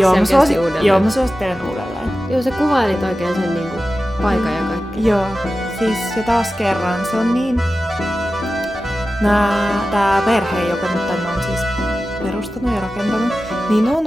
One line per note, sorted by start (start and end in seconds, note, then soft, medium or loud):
0.00 0.50 B1 medium
0.00 0.17 A4 medium
0.00 0.19 C#5 medium
0.17 0.36 G4 medium
0.17 0.35 B4 medium
0.37 0.59 A3 medium
0.37 0.59 B3 medium
0.37 0.59 D4 medium
0.37 0.59 F#4 medium
0.37 0.57 B4 medium
0.37 0.60 E5 medium
0.60 0.79 B4 medium
0.60 0.81 D5 medium
0.79 1.07 F#2 medium
0.79 1.02 A3 medium
0.79 1.02 B3 medium
0.79 1.02 D4 medium
0.79 1.02 F#4 medium
0.79 1.00 A4 medium
0.79 1.00 C#5 medium
1.02 1.20 G4 soft
1.02 1.21 B4 medium
1.21 1.77 B1 medium
1.21 2.26 F#4 medium
1.21 2.26 B4 medium
1.63 1.86 A3 soft
1.63 1.86 B3 medium
1.63 1.86 D4 soft
1.63 1.86 F#4 medium
2.06 2.34 F#2 medium
2.06 2.29 A3 medium
2.06 2.29 B3 medium
2.06 2.30 D4 medium
2.06 2.30 F#4 medium
2.50 3.05 E2 medium
2.50 2.80 G4 medium
2.50 2.83 B4 medium
2.83 2.92 A4 medium
2.83 2.93 C5 medium
2.92 3.15 G3 medium
2.92 3.15 B3 medium
2.92 3.15 D4 medium
2.92 3.15 E4 medium
2.92 3.22 B4 medium
2.92 3.25 D5 medium
3.24 3.34 C5 medium
3.24 3.33 E5 medium
3.34 3.57 G3 medium
3.34 3.56 B3 medium
3.34 3.57 D4 medium
3.34 3.57 E4 medium
3.34 3.55 E5 medium
3.34 3.57 G5 medium
3.55 3.75 D5 medium
3.55 3.77 F#5 medium
3.77 4.32 B1 medium
3.77 3.97 B4 medium
3.77 3.99 E5 medium
3.98 4.17 B4 medium
3.98 4.19 D5 medium
4.19 4.41 G3 medium
4.19 4.41 B3 soft
4.19 4.41 D4 medium
4.19 4.41 E4 medium
4.19 4.79 G4 medium
4.19 4.79 B4 medium
4.60 4.82 G3 medium
4.60 4.82 B3 medium
4.60 4.82 D4 medium
4.60 4.83 E4 medium
5.03 5.57 B1 medium
5.03 5.32 B4 medium
5.03 5.36 D5 medium
5.35 5.44 C5 medium
5.35 5.45 E5 medium
5.44 5.66 F#3 medium
5.44 5.66 A3 medium
5.44 5.66 B3 medium
5.44 5.66 E4 medium
5.44 5.74 B4 medium
5.44 5.77 F#5 medium
5.78 5.86 E5 medium
5.78 5.87 G5 medium
5.86 6.08 F#3 medium
5.86 6.08 A3 medium
5.86 6.09 B3 medium
5.86 6.09 E4 medium
5.86 6.07 F#5 medium
5.86 6.09 B5 loud
6.10 6.28 F#5 medium
6.10 6.30 A5 medium
6.28 6.84 F#2 medium
6.28 6.50 E5 medium
6.28 6.51 G5 loud
6.52 6.56 D5 medium
6.52 6.56 F#5 medium
6.57 6.62 F#5 medium
6.63 6.71 D5 medium
6.63 6.72 F#5 medium
6.71 6.93 F#3 medium
6.71 6.93 A3 medium
6.71 6.93 B3 medium
6.71 6.93 E4 medium
6.71 7.32 B4 medium
6.71 7.33 D5 medium
7.13 7.35 F#3 medium
7.13 7.36 A3 medium
7.13 7.36 B3 medium
7.13 7.36 E4 medium
7.56 8.11 E2 medium
7.56 7.87 B4 medium
7.56 7.90 E5 medium
7.89 7.98 D5 medium
7.89 7.98 F#5 medium
7.99 8.21 G3 medium
7.99 8.21 B3 medium
7.99 8.21 D4 medium
7.99 8.21 E4 medium
7.99 8.30 B4 medium
7.99 8.33 E5 medium
8.32 8.41 B4 medium
8.32 8.42 D5 medium
8.41 8.63 G3 medium
8.41 8.64 B3 medium
8.41 8.64 D4 medium
8.41 8.64 E4 medium
8.41 8.72 E5 medium
8.41 8.75 G5 medium
8.74 8.79 D5 medium
8.74 8.79 F#5 medium
8.84 9.39 B1 medium
8.84 9.04 B4 medium
8.84 9.04 E5 medium
9.06 9.25 E5 medium
9.06 9.27 G5 medium
9.26 9.48 G3 medium
9.26 9.48 B3 medium
9.26 9.48 D4 medium
9.26 9.48 E4 medium
9.26 9.47 B4 medium
9.26 9.49 D5 medium
9.50 9.67 C5 medium
9.50 9.69 E5 loud
9.68 9.90 G3 medium
9.68 9.90 B3 medium
9.68 9.91 D4 medium
9.68 9.91 E4 medium
9.68 9.88 D5 medium
9.68 9.91 F#5 medium
9.90 10.09 C5 medium
9.90 10.11 E5 medium
10.10 10.64 E2 medium
10.10 10.40 G4 medium
10.10 10.43 B4 loud
10.43 10.51 A4 medium
10.43 10.53 C5 medium
10.51 10.73 G3 medium
10.51 10.73 B3 medium
10.51 10.73 D4 medium
10.51 10.74 E4 medium
10.51 10.82 B4 medium
10.51 10.85 D5 medium
10.84 10.93 C5 medium
10.84 10.93 E5 loud
10.93 11.15 G3 medium
10.93 11.15 B3 medium
10.93 11.15 D4 medium
10.93 11.15 E4 medium
10.93 11.24 B4 medium
10.93 11.27 E5 medium
11.27 11.35 B4 medium
11.27 11.36 D5 medium
11.35 11.91 B1 loud
11.35 12.17 B4 medium
11.35 12.17 E5 medium
11.78 12.00 G3 medium
11.78 12.00 B3 medium
11.78 12.01 D4 medium
11.78 12.00 E4 medium
12.20 12.43 G3 medium
12.20 12.43 B3 medium
12.20 12.44 D4 medium
12.20 12.43 E4 medium
12.65 13.20 B1 medium
12.65 12.95 F#4 medium
12.65 12.97 B4 medium
12.98 13.28 B4 medium
12.98 13.31 D5 medium
13.07 13.29 F#3 medium
13.07 13.30 B3 medium
13.07 13.30 D4 medium
13.07 13.30 F#4 medium
13.30 13.42 C#5 medium
13.30 13.42 E5 loud
13.44 13.50 E5 medium
13.49 13.72 F#3 medium
13.49 13.72 B3 medium
13.49 13.72 D4 medium
13.49 13.73 F#4 medium
13.49 13.80 B4 medium
13.49 13.83 D5 medium
13.83 13.93 A4 medium
13.83 13.93 C#5 medium
13.92 13.95 G1 medium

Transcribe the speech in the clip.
joo, mä selkeästi suosi- uudelleen. joo, mä suosittelen uudelleen. Joo, sä kuvailit oikein sen niin kuin, paikan Mm. ja kaikkea. Joo, siis ja taas kerran, se on niin... Tää perhe, joka nyt tänne on siis perustanut ja rakentanut, niin ne on